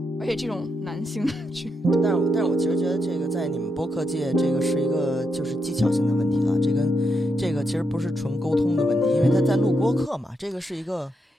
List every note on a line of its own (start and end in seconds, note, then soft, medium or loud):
0.00 1.82 D#3 medium
0.00 1.83 A#3 medium
0.00 1.84 D4 medium
0.00 1.85 F4 medium
0.00 1.86 G4 medium
1.84 4.28 F3 medium
1.84 4.29 C4 medium
1.84 4.30 D#4 medium
1.89 4.31 G4 medium
1.89 4.31 G#4 medium
1.89 4.32 A#4 medium
4.33 5.81 F3 medium
4.33 5.81 C4 medium
4.33 5.82 D#4 soft
4.33 5.82 G4 medium
4.33 5.82 G#4 medium
4.37 5.83 C5 medium
5.78 9.20 A#2 medium
5.78 9.21 G#3 medium
5.78 9.22 C4 medium
5.84 8.25 D4 medium
5.84 8.26 A#4 medium
8.53 8.76 D4 medium
8.53 8.76 A#4 medium
8.78 9.01 F4 medium
8.78 9.01 D5 medium
9.02 9.48 C5 medium
9.23 10.06 C3 medium
9.23 10.06 C4 medium
9.23 10.06 D4 medium
9.27 10.06 D#4 medium
9.27 10.06 F4 medium
9.27 10.06 A#4 medium